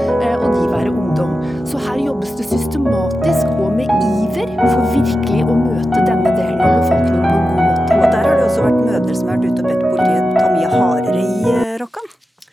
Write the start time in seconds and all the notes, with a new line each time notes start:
Already playing: E2 B2 D#3 G#3 C#5 D#5 E5 G#5
0.08 B4
0.42 B1 G#4 B4
0.75 B2
1.09 D#3
1.80 G#3
2.51 D#2
2.85 A#2 C#5
3.22 D#3 D#5
3.28 E5
3.35 D#5
3.89 G#5
3.94 F#3
4.58 A#4 F#5
4.63 D#2
4.96 A#2
5.31 D#3
5.92 F#5
5.96 F#3
6.25 E5
6.60 C#5 F#5
6.64 E2
6.91 E5
6.95 B2
7.24 G5
7.28 E3
7.58 F#5
7.91 E5
7.95 G3 F#5
8.04 E5
8.24 C#5
8.58 B2 D#4 B4
8.96 F#3
9.30 B2
9.64 C#5
9.83 D#5
9.99 F#3 F#5
10.36 E5 F#5
10.71 B2 A#4 D#5 F#5
11.07 F#3 D#5
11.42 B2 A#4 B4
11.56 B4